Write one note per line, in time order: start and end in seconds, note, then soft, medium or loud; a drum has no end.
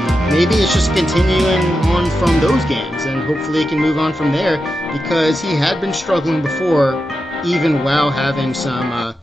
0.00 0.13 A#2 loud
0.06 0.51 C3 loud
0.06 0.53 G3 medium
0.06 0.53 C4 medium
0.06 0.28 C5 loud
0.06 0.28 C6 medium
0.06 kick medium
0.06 closed hi-hat loud
0.11 0.54 D#4 medium
0.19 0.53 F2 medium
0.27 0.52 C4 medium
0.27 0.53 D#4 medium
0.27 0.69 D5 loud
0.27 0.69 D6 medium
0.27 closed hi-hat medium
0.31 0.51 C3 medium
0.31 0.52 G3 medium
0.53 0.62 G2 loud
0.53 0.73 C3 medium
0.53 0.75 G3 medium
0.53 0.74 C4 medium
0.53 0.73 D#4 medium
0.53 kick medium
0.53 snare loud
0.53 closed hi-hat medium
0.53 tambourine loud
0.70 0.90 D#5 medium
0.70 0.92 D#6 medium
0.74 1.10 D#2 loud
0.74 0.96 D#3 medium
0.74 0.96 G3 medium
0.74 0.97 A#3 medium
0.74 0.98 D#4 loud
0.74 kick loud
0.74 closed hi-hat medium
0.90 1.12 A#4 medium
0.90 1.14 A#5 medium
0.96 1.39 D#3 medium
0.96 1.19 G3 medium
0.96 1.18 A#3 loud
0.96 1.17 D#4 medium
0.96 closed hi-hat loud
1.12 1.53 C5 medium
1.12 1.50 C6 medium
1.18 1.45 C2 medium
1.18 1.40 G3 medium
1.18 1.41 A#3 medium
1.18 1.41 D#4 medium
1.18 kick medium
1.18 closed hi-hat medium
1.40 1.82 D#3 medium
1.40 1.63 G3 medium
1.40 1.61 A#3 medium
1.40 1.60 D#4 medium
1.40 snare loud
1.40 closed hi-hat medium
1.40 tambourine loud
1.51 1.69 D#2 medium
1.51 1.60 G#4 medium
1.51 1.61 G#5 medium
1.56 2.42 B4 medium
1.56 2.43 B5 medium
1.61 1.82 G3 medium
1.61 1.82 A#3 medium
1.61 1.82 D#4 medium
1.61 closed hi-hat medium
1.81 2.48 G2 loud
1.81 2.01 G2 medium
1.81 2.25 D3 medium
1.81 2.26 G3 medium
1.81 2.27 B3 medium
1.81 2.28 D4 loud
1.81 kick medium
1.81 closed hi-hat loud
2.03 2.25 G1 medium
2.03 2.49 G2 medium
2.03 2.24 D3 medium
2.03 2.26 G3 loud
2.03 2.26 B3 medium
2.03 2.27 D4 loud
2.03 closed hi-hat medium
2.26 2.46 B1 medium
2.26 2.68 D3 medium
2.26 2.49 G3 medium
2.26 2.48 B3 medium
2.26 2.47 D4 medium
2.26 2.50 G4 medium
2.26 kick medium
2.26 snare loud
2.26 closed hi-hat loud
2.26 tambourine loud
2.48 2.68 D2 medium
2.48 2.68 G3 medium
2.48 2.70 B3 medium
2.48 2.69 D4 medium
2.48 2.90 A#4 loud
2.48 closed hi-hat medium
2.68 3.77 D#3 medium
2.68 3.78 G3 medium
2.68 3.79 A#3 medium
2.68 3.79 D#4 medium
2.93 3.13 D5 medium
3.15 3.34 D#5 medium
3.35 3.58 D#5 medium
3.57 3.80 A#4 medium
3.78 4.01 G3 medium
3.78 4.01 A#3 medium
3.78 4.05 D#4 medium
3.78 4.24 C5 medium
3.82 4.01 D#3 medium
4.02 4.23 D#3 medium
4.02 4.23 G3 medium
4.02 4.24 A#3 medium
4.02 4.26 D#4 medium
4.22 5.32 A#2 medium
4.22 5.32 D#3 medium
4.22 5.33 F3 medium
4.22 5.33 A#3 medium
4.22 5.33 D#4 medium
4.22 4.68 A#4 medium
4.66 4.89 D5 medium
4.89 5.12 C5 medium
5.11 5.95 A#4 medium
5.33 5.54 A#2 medium
5.33 5.54 D#3 medium
5.33 5.55 F3 medium
5.33 5.55 A#3 medium
5.33 5.54 D#4 medium
5.55 5.99 A#2 medium
5.55 5.99 D#3 medium
5.55 5.98 F3 medium
5.55 5.98 A#3 medium
5.55 5.98 D#4 medium
6.00 7.07 C3 medium
6.00 7.09 G3 medium
6.00 7.10 C4 loud
6.00 7.09 D#4 medium
6.46 7.09 D5 medium
7.09 7.29 C3 medium
7.09 7.30 G3 medium
7.09 7.30 C4 medium
7.09 7.29 D#4 medium
7.09 7.50 D#5 medium
7.31 7.73 C3 medium
7.31 7.74 G3 medium
7.31 7.73 C4 medium
7.31 7.73 D#4 medium
7.53 7.96 F5 medium
7.74 8.81 F3 medium
7.74 8.83 G#3 medium
7.74 8.82 C4 medium
7.74 8.83 F4 medium
7.96 8.57 C5 medium
8.82 9.03 F3 medium
8.82 9.03 G#3 medium
8.82 9.03 C4 medium
8.82 9.03 F4 medium
8.82 9.03 G#4 medium